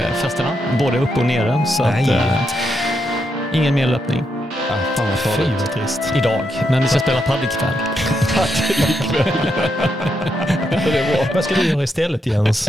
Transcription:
Already playing: F2 C3 F3 G#3 C4 F4 D5
0.46 E5
1.04 F5
1.12 G5
1.18 F5
1.47 G#5
1.91 G5
2.18 A#2 D3 A#3 D4 F4
2.78 F5
3.37 D5
4.51 C3 E3 G3 C4 E4 C5
5.68 D5
5.96 E5
6.54 E5
6.82 A2 E3 A3 C#4 E4
7.41 C#5
7.99 C#5
9.13 F2 C3 F3 G#3 C4 F4 C5
10.31 D5
10.60 E5
10.66 D5
10.74 E5
10.89 E5
11.18 D5
11.45 A#2 D3 A#3 D4 F4

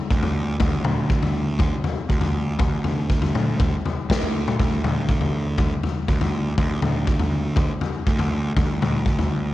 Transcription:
0.11 D2, kick
0.23 floor tom
0.60 D2, kick, floor tom
0.85 D2, floor tom, mid tom
1.10 kick
1.23 floor tom
1.59 kick, floor tom
1.84 floor tom
2.09 D2, kick
2.21 floor tom
2.59 D2, kick, floor tom
2.84 D2, floor tom
3.10 kick
3.22 floor tom
3.35 mid tom
3.60 kick, floor tom
3.86 floor tom
4.10 D2, kick, snare
4.22 floor tom
4.48 mid tom
4.59 D2, kick, floor tom
4.84 D2, floor tom, mid tom
5.09 kick
5.21 floor tom
5.58 kick, floor tom
5.83 floor tom
6.08 D2, kick
6.21 floor tom
6.58 D2, kick, floor tom
6.82 D2, floor tom, mid tom
7.07 kick
7.19 floor tom
7.56 kick, floor tom
7.81 floor tom
8.07 D2, kick
8.19 floor tom
8.57 D2, kick, floor tom
8.81 D2, floor tom, mid tom
9.06 kick
9.19 floor tom

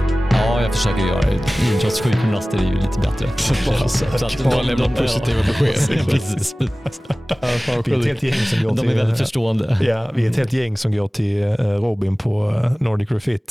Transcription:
Already playing: F#1 F#3 A3 E4 F#4 G#4 B4 C#5 G#5
0.09 closed hi-hat
0.31 snare, closed hi-hat
0.54 closed hi-hat
0.75 A3 E4 F#4 B4 G#5, closed hi-hat
1.00 closed hi-hat
1.22 kick, closed hi-hat
1.45 closed hi-hat
1.67 A4, closed hi-hat
1.91 closed hi-hat
2.13 E4, snare, closed hi-hat
2.36 closed hi-hat
2.58 F#1, closed hi-hat
2.81 closed hi-hat
3.02 A3 D4 E4 F#4 C#5, kick, closed hi-hat
3.27 closed hi-hat
3.49 F#1, closed hi-hat
3.72 closed hi-hat
3.94 snare, closed hi-hat
4.17 closed hi-hat
4.38 A3 D4 E4 F#4 C#5, closed hi-hat
4.63 closed hi-hat
4.85 F#4, kick, closed hi-hat
5.08 closed hi-hat
5.30 C#2 E4, kick, closed hi-hat
5.54 closed hi-hat
5.76 snare, closed hi-hat
5.99 F#2, closed hi-hat
6.21 E3 B3 F#4 G#4, closed hi-hat
6.45 F#4, closed hi-hat
6.66 G#3 D4 E4 F#4 B4, kick, closed hi-hat
6.90 closed hi-hat
7.13 E1 E4, closed hi-hat
7.36 E4, closed hi-hat
7.58 snare, closed hi-hat
7.81 closed hi-hat
8.02 G#3 C#4 D4 E4 F#4 B4, snare, closed hi-hat
8.27 C#4, closed hi-hat
8.48 kick, closed hi-hat
8.72 closed hi-hat
8.94 kick, closed hi-hat
9.17 B1, closed hi-hat
9.39 B1 G#3 D4 E4 F#4 B4, snare, closed hi-hat
9.62 G#3 D4 E4 F#4 C#5, closed hi-hat
9.84 G#3 D4 E4 F#4 C#5, closed hi-hat
10.08 closed hi-hat

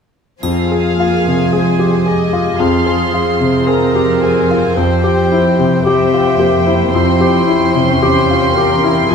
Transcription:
0.42 F2 C4 F4 G#4 F5 G#5, triangle
0.72 G#4
0.99 A#3 F4
1.27 C3
1.53 G#3 G#4 C5
1.79 G4
2.06 G4 G#4 D#5
2.33 F4
2.59 F2 C4 F4 G#4 F5 C6
2.86 G#4
3.14 F4 C5
3.40 C3
3.67 G#4 A#4 A#5
3.95 G4
4.23 G#4 G#5
4.51 F4
4.77 F2 G4 C5 G5
5.04 G4
5.32 E4
5.59 C3
5.84 C4 G4 C5 E5 G5
6.14 F4
6.37 A#3 G4
6.67 E4
6.91 F2 C4 E4 G5 C6
7.21 G4
7.45 C#4 E4
7.75 C3
7.99 E2 G4 C5 G5
8.30 F4
8.54 G4 A#4
8.84 E4
9.08 F2 C4 F4 G#4 G#5

